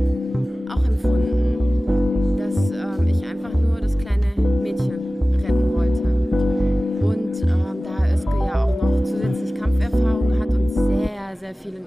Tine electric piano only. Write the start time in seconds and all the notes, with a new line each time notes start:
Already playing: G3 C4 D4 E4 B4
1.04 A3 B3 D4 F#4 B4
1.87 G3 B3 D4 E4 B4
4.37 G3 C4 D4 E4 A4
4.45 B4
5.48 A3 B3 D4 F#4 B4
6.31 G3 B3 D4 E4 B4
8.27 D5 B5
8.41 B4 G5
8.54 G4 E5
8.68 F#4 D5
8.82 G3 C4 D4 E4 B4
9.93 A3 B3 D4 F#4 B4
10.76 G3 B3 D4 E4 B4